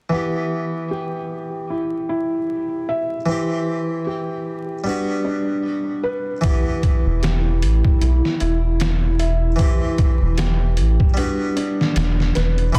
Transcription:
0.10 E3 B3 E4
0.15 G4
0.91 G4
1.70 E4
2.09 E4
2.89 E5
3.26 E3 C4 E4
3.31 G4
4.07 G4
4.84 G3 B3 D4
4.89 F#4
5.25 D4
6.03 B4
6.41 E3 B3 E4, kick, closed hi-hat
6.46 G4
6.83 kick, closed hi-hat
7.06 E1
7.23 G4, snare, closed hi-hat
7.62 A1, closed hi-hat
7.85 kick
8.01 B1 E4, closed hi-hat
8.25 snare
8.40 E1 E4, closed hi-hat
8.80 snare, closed hi-hat
9.19 E5, closed hi-hat
9.56 E3 C4 E4, kick, closed hi-hat
9.62 G4
9.98 kick, closed hi-hat
10.22 E1
10.38 G4, snare, closed hi-hat
10.77 A1, closed hi-hat
11.00 kick
11.14 G3 B3 D4, closed hi-hat
11.19 F#4
11.56 D4, closed hi-hat
11.81 snare
11.96 E1, snare, closed hi-hat
12.20 snare
12.35 E1 B4, snare, closed hi-hat
12.58 closed hi-hat
12.73 E3 B3, kick, closed hi-hat

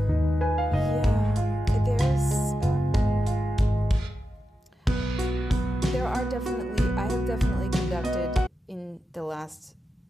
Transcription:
Already playing: G#3 D#4 B4
0.08 D#2 D#4
0.41 B4 G#5
0.58 F5
0.72 F#1 D#4 D#5
1.04 G#1 G#3, kick, closed hi-hat
1.36 F4, closed hi-hat
1.67 G#1 G#3, kick, closed hi-hat
1.99 C#2 F4, cross-stick, closed hi-hat
2.31 G#3, closed hi-hat
2.63 F#1 F4, closed hi-hat
2.94 G#1 G#3, kick, closed hi-hat
3.26 F4, closed hi-hat
3.58 G#1 G#3, kick, closed hi-hat
3.90 kick, crash
4.87 B1 B3, kick, crash
5.19 F#4, closed hi-hat
5.50 B1 B3, kick, closed hi-hat
5.82 F#4, snare, closed hi-hat
6.15 B3, closed hi-hat
6.46 F#4, closed hi-hat
6.78 B1 B3, kick, closed hi-hat
7.09 F#4, closed hi-hat
7.41 B1 B3, kick, closed hi-hat
7.73 F#4, snare, closed hi-hat
8.03 B3 D#5, closed hi-hat
8.36 F#4 F#5, kick, closed hi-hat

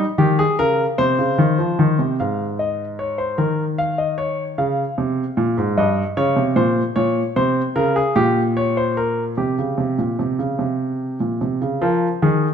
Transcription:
0.18 D#3 G4
0.39 G#4
0.59 C#3 A#4
0.98 C3 C5
1.19 C#3
1.38 D#3
1.58 F3
1.79 D#3
1.99 C3
2.20 G#2 F5
2.59 D#5
2.99 C#5
3.18 C5
3.38 D#3 A#4
3.78 F5
3.98 D#5
4.18 C#5
4.58 C#3 F5
4.98 C3
5.37 A#2
5.58 G#2
5.78 G2 D#5
6.17 C#3 C#5
6.36 C3
6.56 A#2 C5
6.96 A#2 C#5
7.36 C3 C5
7.76 C#3 A#4
7.96 G#4
8.16 A#2 G4
8.57 C#5
8.77 C5
8.97 A#4
9.37 C3 G4
9.58 C#3
9.78 C3
9.98 A#2
10.19 C3
10.39 C#3
10.59 C3
11.20 A#2
11.41 C3
11.61 C#3
11.81 F3 A#4
12.22 D#3 G#4

